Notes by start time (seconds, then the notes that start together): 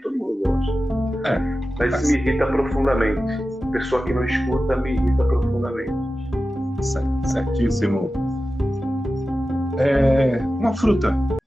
0.45 F1 C4
0.67 A4
0.90 C2 A3
1.13 A4
1.35 F1 C4
1.80 C2 F4
2.03 C4
2.26 F1 A4
2.49 C4
2.71 F1 C4
2.94 A4
3.16 C2 A3
3.39 A4
3.62 F1 C4
4.07 C2 F4
4.29 C4
4.51 F1 A4
4.74 C4
4.97 C2 C4
5.20 A#4
5.42 G2 A#3
5.65 A#4
5.87 C2 C4
6.33 G2 G4
6.56 C4
6.78 C2 G4
7.02 C4
7.23 C2 C4
7.47 A#4
7.69 G2 A#3
7.92 A#4
8.14 C2 C4
8.59 G2 G4
8.82 C4
9.05 C2 G4
9.28 C4
9.49 F2 C4
9.73 A4
9.94 C2 A3
10.17 A4
10.40 F2 C4
10.85 C2 F4
11.08 C4
11.30 F2 A4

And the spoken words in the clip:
todo mundo gosta. É, Mas isso me irrita profundamente. A pessoa que não escuta me irrita profundamente. Certíssimo. É, uma fruta